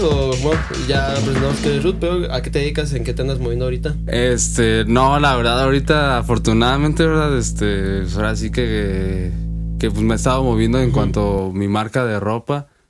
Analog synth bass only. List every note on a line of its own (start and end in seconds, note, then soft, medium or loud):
0.01 0.08 A1 medium
0.32 0.39 A1 medium
0.43 0.50 A1 medium
0.74 0.81 A1 medium
0.84 0.92 A1 medium
1.16 1.23 A2 loud
1.26 1.33 A1 medium
1.57 1.65 A1 medium
1.68 1.75 G1 medium
1.78 8.43 A1 medium
8.45 11.38 A1 medium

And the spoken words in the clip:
O, bueno, ya presentamos que eres Ruth, pero ¿a qué te dedicas? ¿En qué te andas moviendo ahorita? Este, no, la verdad, ahorita, afortunadamente, ¿verdad? Este, pues, ahora sí que, que pues me he estado moviendo en cuanto a mi marca de ropa,